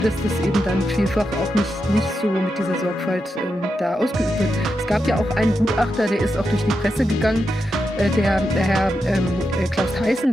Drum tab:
CC |----------------|----------------|x---------------|----------------|
HH |xxoxxxoxxxoxxxox|----------------|-xox-xox-xox-xox|-xox-xox-xox-xox|
SH |xxxxxxxxxxxxxxxx|----------------|xxxxxxxxxxxxxxxx|xxxxxxxxxxxxxxxx|
CP |----x-------x---|----------------|----x-------x---|----x-------x---|
SD |----o-------o---|----------------|----o-------o---|----o-------o---|
BD |o---o---o---o---|----------------|o---o---o---o---|o---o---o---o---|

CC |----------------|
HH |-xox-xox-xox-xox|
SH |xxxxxxxxxxxxxxxx|
CP |----x-------x---|
SD |----o-------o---|
BD |o---o---o---o---|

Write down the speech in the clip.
dass das eben dann vielfach auch nicht, nicht so mit dieser Sorgfalt ähm, da ausgeübt wird. Es gab ja auch einen Gutachter, der ist auch durch die Presse gegangen, äh, der, Herr ähm, äh, Klaus Theissen,